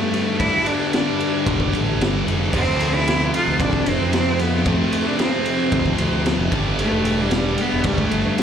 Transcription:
0.00 0.11 G2 loud
0.00 0.56 G2 loud
0.00 0.12 D3 loud
0.00 0.11 G3 loud
0.00 0.41 A3 loud
0.00 0.39 B3 loud
0.00 0.39 D4 loud
0.12 0.38 G2 medium
0.12 0.38 D3 medium
0.12 0.38 G3 medium
0.12 snare soft
0.12 ride medium
0.39 2.24 G2 loud
0.39 2.25 D3 loud
0.39 2.25 G3 loud
0.39 2.52 B3 loud
0.39 2.52 D4 loud
0.39 0.68 E4 loud
0.39 kick loud
0.39 ride loud
0.66 0.93 D4 loud
0.66 ride medium
0.93 1.70 D4 loud
0.93 snare loud
0.93 ride loud
1.20 ride medium
1.47 1.67 E1 loud
1.47 kick loud
1.47 ride loud
1.60 kick medium
1.73 1.97 A1 medium
1.73 kick medium
1.73 ride medium
2.00 2.24 G1 medium
2.00 snare loud
2.00 ride loud
2.26 2.50 F1 medium
2.26 2.52 G2 medium
2.26 2.52 D3 medium
2.26 2.51 G3 medium
2.26 ride medium
2.53 2.63 F1 loud
2.53 4.38 F2 loud
2.53 4.38 C3 loud
2.53 4.38 F3 loud
2.53 4.65 A3 loud
2.53 4.65 C4 loud
2.53 2.97 C4 loud
2.53 kick loud
2.53 crash loud
2.67 3.29 D2 medium
2.80 ride medium
2.95 3.34 E4 loud
3.07 snare loud
3.07 ride loud
3.34 3.62 F4 loud
3.34 ride medium
3.48 3.62 D2 medium
3.60 3.80 C2 loud
3.60 3.90 D4 loud
3.60 kick loud
3.60 ride loud
3.73 kick medium
3.86 3.97 F1 loud
3.86 4.14 C4 loud
3.86 ride medium
4.01 4.83 F2 medium
4.13 4.41 C4 loud
4.13 snare loud
4.13 ride loud
4.39 4.65 F2 medium
4.39 4.65 C3 medium
4.39 4.64 F3 medium
4.39 4.66 B3 loud
4.39 snare soft
4.39 ride medium
4.65 6.51 F2 loud
4.65 6.52 C3 loud
4.65 6.52 F3 loud
4.65 4.77 A3 loud
4.65 6.52 A3 loud
4.65 6.52 C4 loud
4.65 kick loud
4.65 ride loud
4.78 5.08 A3 medium
4.92 ride medium
5.07 5.20 D4 loud
5.19 6.23 C4 medium
5.19 snare loud
5.19 ride loud
5.46 ride medium
5.72 5.93 D2 loud
5.72 kick loud
5.72 ride loud
5.86 kick medium
5.98 6.10 D2 loud
5.98 ride medium
6.12 6.33 D2 medium
6.26 snare loud
6.26 ride loud
6.39 6.50 F1 loud
6.51 6.84 G1 loud
6.51 8.37 G2 medium
6.51 8.37 D3 loud
6.51 8.41 G3 loud
6.51 8.42 B3 loud
6.51 8.42 D4 loud
6.51 kick loud
6.51 ride medium
6.79 ride loud
6.84 7.23 A3 loud
6.93 7.55 E1 medium
7.05 ride medium
7.21 7.63 G3 loud
7.31 snare loud
7.31 ride loud
7.58 7.88 B3 loud
7.58 ride medium
7.74 7.86 E1 medium
7.84 8.06 D2 loud
7.84 8.00 G3 loud
7.84 kick loud
7.84 ride loud
7.98 8.39 A3 medium
7.98 kick medium
8.11 8.23 G1 loud
8.11 ride medium
8.26 8.42 G2 loud
8.38 8.42 G2 medium
8.38 ride loud

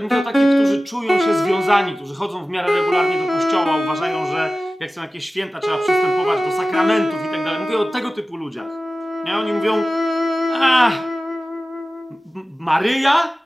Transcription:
0.10 0.21 B3 medium
0.34 0.79 C#4 medium
1.09 1.22 F#4 loud
1.21 1.47 E4 medium
1.45 1.93 F#4 loud
2.67 2.89 G#4 loud
2.91 3.30 F#4 loud
3.28 3.64 E4 medium
3.65 4.02 D#4 medium
4.01 4.74 F#4 medium
5.63 5.84 G#4 medium
5.88 6.26 F#4 loud
6.24 6.38 G#4 medium
6.37 6.72 F#4 medium
6.73 7.11 E4 medium
7.10 8.20 D#4 medium
8.57 12.27 E4 medium

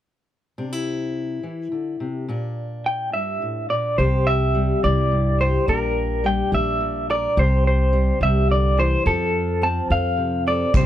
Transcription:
0.58 1.43 C3 soft
0.58 0.73 D4 soft
0.73 2.29 E4 soft
1.43 1.71 E3 soft
1.72 2.00 D3 soft
2.00 2.29 C3 soft
2.28 3.13 A#2 medium
2.28 3.99 D4 soft
2.86 3.13 G5 medium
3.13 3.42 G2 soft
3.13 3.66 E5 medium
3.42 3.69 A2 soft
3.70 3.98 A#2 soft
3.70 3.96 D5 medium
3.98 4.72 C2 medium
3.98 5.11 C3 medium
3.98 5.40 G4 soft
3.98 4.27 C5 medium
4.27 4.84 E5 medium
4.54 6.24 G3 soft
4.84 5.57 C2 medium
4.84 5.65 E4 soft
4.84 5.42 D5 medium
5.11 5.67 G2 soft
5.41 7.09 G4 medium
5.41 5.69 C5 medium
5.67 6.41 A#1 medium
5.67 6.79 A#2 medium
5.67 6.52 D4 soft
5.67 6.27 A#4 medium
6.24 7.33 G3 medium
6.24 6.51 G5 medium
6.52 7.25 A#1 medium
6.52 7.37 D4 medium
6.52 7.06 E5 medium
6.80 7.33 A#2 soft
7.10 7.34 A#4 medium
7.10 7.39 D5 medium
7.37 8.10 C2 medium
7.37 8.20 C3 medium
7.37 9.06 G4 medium
7.37 7.66 C5 medium
7.67 8.19 C5 medium
7.93 9.02 G3 medium
8.21 8.94 C2 medium
8.21 8.49 C3 medium
8.21 8.48 E5 medium
8.49 8.77 D3 medium
8.49 8.79 D5 medium
8.78 9.06 E3 medium
8.78 9.05 C5 medium
9.05 9.79 F2 medium
9.05 10.74 F3 medium
9.05 10.71 F4 soft
9.05 9.64 A4 medium
9.62 10.71 C4 medium
9.62 9.91 A5 medium
9.90 10.63 F2 medium
9.90 10.46 A4 medium
9.90 10.47 F5 medium
10.17 10.72 C3 soft
10.47 10.71 A4 soft
10.47 10.73 D5 medium
10.73 10.86 C2 medium
10.73 10.86 C3 medium
10.73 10.86 G4 medium
10.73 10.86 C5 medium
10.73 kick medium
10.73 closed hi-hat medium

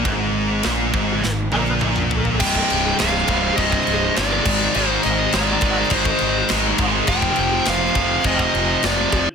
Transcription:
0.05 0.60 G#1 loud
0.05 0.63 G#2 loud
0.05 kick loud
0.05 ride bell medium
0.63 0.93 A#1 medium
0.63 0.93 A#2 medium
0.63 snare medium
0.63 ride bell medium
0.94 1.21 G#1 medium
0.94 1.20 G#2 medium
0.94 kick loud
1.22 1.52 G#1 medium
1.22 1.46 G#2 medium
1.22 snare medium
1.52 1.81 A#1 medium
1.52 1.81 A#2 loud
1.52 high tom medium
1.81 2.37 A#1 medium
1.81 2.40 A#2 medium
1.81 mid tom medium
1.96 mid tom medium
2.11 floor tom loud
2.25 floor tom medium
2.40 2.62 C1 medium
2.40 2.99 C2 medium
2.40 2.99 G2 loud
2.40 3.00 C3 loud
2.40 4.44 C3 medium
2.40 4.45 G3 medium
2.40 4.45 C4 medium
2.40 7.05 D#4 loud
2.40 2.97 D#5 medium
2.40 2.95 G5 loud
2.40 kick loud
2.40 crash loud
2.55 kick medium
2.70 2.92 C1 medium
2.70 crash medium
2.99 3.22 C1 medium
2.99 3.28 C2 medium
2.99 3.28 G2 medium
2.99 3.28 C3 medium
2.99 3.55 C5 medium
2.99 3.60 F5 loud
2.99 snare loud
2.99 crash medium
3.28 3.50 C1 loud
3.28 3.56 C2 medium
3.28 3.56 G2 medium
3.28 3.57 C3 medium
3.28 kick medium
3.28 crash medium
3.56 3.79 C1 medium
3.56 4.14 C2 medium
3.56 4.14 G2 medium
3.56 4.16 C3 loud
3.56 4.17 D#5 loud
3.56 kick loud
3.56 crash medium
3.60 4.14 C5 medium
3.72 kick medium
3.87 4.08 C1 medium
3.87 crash medium
4.15 4.38 G1 loud
4.15 4.44 C2 medium
4.15 4.44 G2 loud
4.15 4.44 C3 loud
4.15 4.72 G#4 medium
4.15 4.76 D5 medium
4.15 snare loud
4.15 crash medium
4.46 4.67 G#1 loud
4.46 4.74 G#2 loud
4.46 4.74 D#3 loud
4.46 4.75 G#3 loud
4.46 7.06 G#3 medium
4.46 7.07 A#4 medium
4.46 7.07 C5 loud
4.46 kick loud
4.46 crash loud
4.74 4.96 G#1 loud
4.74 5.32 G#2 medium
4.74 5.32 D#3 loud
4.74 5.34 G#3 loud
4.74 5.03 G#4 medium
4.74 5.03 C5 loud
4.74 crash medium
5.03 5.26 G#1 medium
5.03 5.33 C5 medium
5.03 5.34 D#5 medium
5.03 crash medium
5.33 5.55 G#1 medium
5.33 5.61 G#2 medium
5.33 5.63 D#3 medium
5.33 5.63 G#3 loud
5.33 5.88 G#4 medium
5.33 5.94 D5 medium
5.33 snare loud
5.33 crash medium
5.61 5.83 G#1 medium
5.61 5.91 G#2 medium
5.61 5.91 D#3 medium
5.61 5.91 G#3 medium
5.61 kick loud
5.61 crash medium
5.90 6.12 G#1 loud
5.90 6.50 G#2 loud
5.90 6.50 D#3 loud
5.90 6.50 G#3 loud
5.90 kick loud
5.90 crash medium
5.94 6.47 G#4 medium
5.94 6.47 C5 medium
6.05 kick medium
6.19 6.42 G#1 loud
6.19 crash medium
6.49 6.72 G#1 medium
6.49 6.79 G#2 medium
6.49 6.79 D#3 medium
6.49 6.79 G#3 loud
6.49 snare loud
6.49 crash medium
6.78 7.00 G#1 medium
6.78 7.07 G#2 loud
6.78 7.07 D#3 loud
6.78 7.07 G#3 loud
6.78 kick loud
6.78 crash medium
7.07 7.29 F1 loud
7.07 7.65 F2 medium
7.07 7.66 C3 loud
7.07 7.66 F3 loud
7.07 9.29 F3 medium
7.07 9.29 G#4 loud
7.07 7.64 C5 medium
7.07 7.69 G5 loud
7.07 9.29 G5 medium
7.07 kick loud
7.07 crash medium
7.11 9.29 C4 medium
7.22 kick medium
7.36 7.59 F1 medium
7.36 crash medium
7.65 7.88 F1 loud
7.65 7.95 F2 medium
7.65 7.95 C3 medium
7.65 7.96 F3 loud
7.65 8.23 C5 medium
7.65 8.23 F5 loud
7.65 snare loud
7.65 crash medium
7.95 8.17 F1 medium
7.95 8.23 F2 medium
7.95 8.23 C3 medium
7.95 8.24 F3 medium
7.95 kick medium
7.95 crash medium
8.24 8.46 F1 loud
8.24 8.81 F2 loud
8.24 8.81 C3 loud
8.24 8.82 F3 loud
8.24 8.81 C5 medium
8.24 8.85 D#5 loud
8.24 kick loud
8.24 crash medium
8.39 kick medium
8.55 8.76 F1 loud
8.55 crash medium
8.83 9.05 F1 loud
8.83 9.11 F2 medium
8.83 9.11 C3 loud
8.83 9.12 F3 loud
8.83 9.29 G#4 medium
8.83 9.29 D5 medium
8.83 snare loud
8.83 crash medium
9.12 9.29 F1 medium
9.12 9.29 F2 medium
9.12 9.29 C3 loud
9.12 9.29 F3 loud
9.12 kick medium
9.12 crash medium

